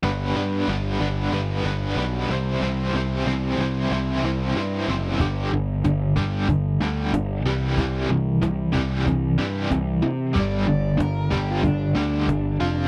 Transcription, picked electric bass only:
\new Staff \with { instrumentName = "Picked electric bass" } { \clef bass \time 4/4 \key g \major \tempo 4 = 93 g,,8 g,8 g,,8 g,,8 g,,8 g,,8 b,,8 c,8 | c,8 c,8 c,8 c,8 c,8 c,8 g,8 fis,,8 | g,,8 g,,8 g,,8 g,,8 g,,8 d,8 g,,8 c,8 | c,8 c,8 c,8 c,8 c,8 g,8 c,8 c8 |
g,,8 g,,8 g,,8 g,,8 g,,8 d,8 g,,8 f,,8 | }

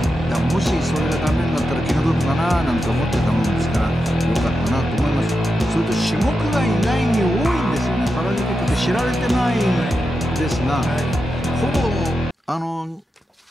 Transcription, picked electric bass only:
\new Staff \with { instrumentName = "Picked electric bass" } { \clef bass \time 4/4 \key a \dorian \tempo 4 = 97 e,,8 e,,8 e,,8 e,,8 e,,8 e,,8 e,,4 | e,,8 e,,8 e,,8 e,,8 e,,8 e,,8 e,,4 | a,,8 a,,8 a,,8 a,,8 a,,8 a,,8 a,,4 | b,,8 b,,8 b,,8 b,,8 b,,8 b,,8 b,,4 |
e,,8 e,,8 e,,8 e,,8 e,,8 e,,8 e,,4 | }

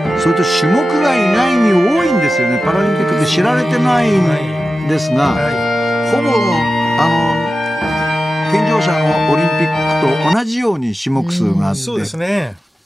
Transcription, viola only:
\new Staff \with { instrumentName = "Viola" } { \time 4/4 \key bes \major \tempo 4 = 93 a'4. ees''8 d''4 c''4 | a'4 g'2~ g'8 r8 | bes'2 bes'2 | bes'4 bes'2 bes'4 | }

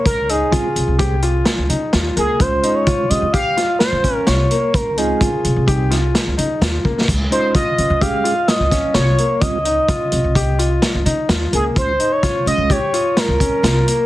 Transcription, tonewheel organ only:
\new Staff \with { instrumentName = "Tonewheel organ" } { \time 5/4 \key des \lydian \tempo 4 = 128 r4 <g c' f'>8 r8 <g c' aes'>8 r2 r8 | <aes des' f'>4. <aes des' g'>8 r2. | r8 <aes c' f'>8 r4 <g c' ees'>8 r2 r8 | r8 <aes des' f'>8 r4 <aes des' aes'>8 r2 r8 |
<g c' f'>8 r1 r8 | <aes des' f'>8 r4 <aes des' f'>8 r2. | }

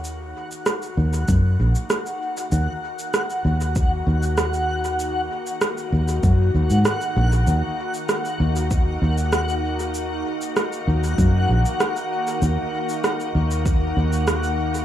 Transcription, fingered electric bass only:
\new Staff \with { instrumentName = "Fingered electric bass" } { \clef bass \time 4/4 \key ees \minor \tempo 4 = 97 ees,8 r4 ees,8 ges,8 bes,,16 r4 r16 | ees,16 r4 r16 ees,4 ees,4.~ | ees,8 r4 ees,8 ges,8 ees,16 aes,16 r8 bes,,8 | ees,16 r4 r16 ees,4 ees,4.~ |
ees,8 r4 ees,8 ges,8 bes,,16 r4 r16 | ees,16 r4 r16 ees,4 ees,4. | }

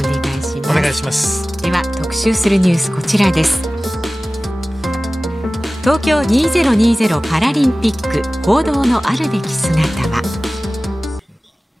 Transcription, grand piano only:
\new Staff \with { instrumentName = "Grand piano" } { \time 4/4 \key c \mixolydian \tempo 4 = 150 <c' c''>4 <bes bes'>8 <a a'>8 <a a'>4 <g g'>4 | <c' c''>4 <bes bes'>8 <a a'>8 <a a'>4 <g g'>4 | <c' c''>4 <bes bes'>8 <a a'>8 <a a'>4 <g g'>4 | <c' c''>4 <bes bes'>8 <a a'>8 <a a'>4 <g g'>4 |
<c' c''>4 <bes bes'>8 <a a'>8 <a a'>4 <g g'>4 | <c' c''>4 <bes bes'>8 <a a'>8 <a a'>4 <g g'>4 | <c' c''>4 <bes bes'>8 <a a'>8 <a a'>4 <g g'>4 | }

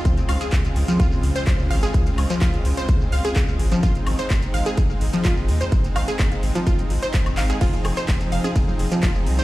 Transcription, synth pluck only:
\new Staff \with { instrumentName = "Synth pluck" } { \time 4/4 \key aes \major \tempo 4 = 127 r8 f''16 aes'16 r8. f16 f'16 r8 c''16 r8 f''16 aes'16 | r8. f16 f'16 r8 c''16 r8 f''16 aes'16 r8. f16 | f'16 r8 c''16 r8 f''16 aes'16 r8. f16 f'16 r8 c''16 | r8 f''16 aes'16 r8. f16 f'16 r8 c''16 r8 f''16 aes'16 |
f'16 r8 c''16 r8 f''16 aes'16 r8. f16 f'16 r8 c''16 | }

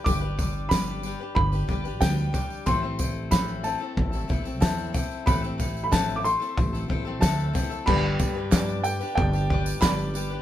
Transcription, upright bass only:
\new Staff \with { instrumentName = "Upright bass" } { \clef bass \time 4/4 \key g \major \tempo 4 = 92 g,,2 g,,8 g,,8 d,8 r8 | a,,2 a,,8 a,,8 e,8 r8 | a,,2 a,,8 a,,8 d,8 r8 | g,,8 g,4. g,,4 g,,4 | }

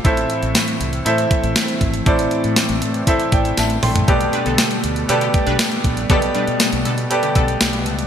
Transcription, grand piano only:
\new Staff \with { instrumentName = "Grand piano" } { \time 4/4 \key a \minor \tempo 4 = 119 << { r1 | r2 r8 <d'' g''>8 <e'' a''>8 <g'' c'''>8~ | <g'' c'''>8 r2. r8 | r1 | } \\ { <a, e' a' c'' e''>4. r8 <e' a' c'' e''>4. r8 | <a, e' a' c'' d''>4. r8 <e' a' c'' e''>4. r8 | <b, g' a' b' d''>4. r8 <g' a' b' d''>4. r8 | <b, g' a' b' d''>4. r8 <g' a' b' d''>4. r8 | } >> }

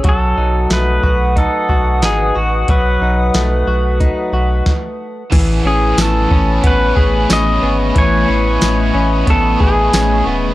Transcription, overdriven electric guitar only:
\new Staff \with { instrumentName = "Overdriven electric guitar" } { \time 4/4 \key a \lydian \tempo 4 = 91 r1 | r1 | <a, e b cis' gis'>8 <b cis' gis'>8 <a, e b cis'>8 <b cis'>8 <e b cis' gis'>8 <b cis' gis'>8 <a, e b cis' gis'>8 <b cis' gis'>8 | <a, e b cis' gis'>8 <b cis' gis'>8 <a, e b cis' gis'>8 <b cis' gis'>8 <e b cis'>8 <b cis' gis'>8 <a, e b cis' gis'>8 <b cis' gis'>8 | }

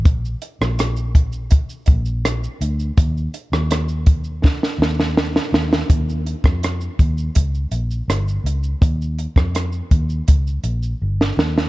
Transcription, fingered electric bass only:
\new Staff \with { instrumentName = "Fingered electric bass" } { \clef bass \time 4/4 \key ees \mixolydian \tempo 4 = 82 bes,,8 r16 bes,,4. r16 bes,,4 d,8 | ees,8 r16 ees,4. r16 ees,4 ees,8 | ees,8. f,8. ees,8 des,8 bes,,8 g,,8 des,8 | ees,8. f,8. ees,8 des,8 bes,,8 g,,8 ees,8 | }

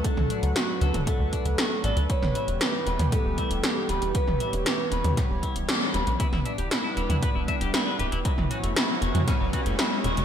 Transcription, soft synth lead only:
\new Staff \with { instrumentName = "Soft synth lead" } { \time 4/4 \key e \dorian \tempo 4 = 117 a'4 fis'4 a'4. d''8 | cis''4 b'4 a'4. g'8 | b'4 b'2 r4 | r1 |
r1 | }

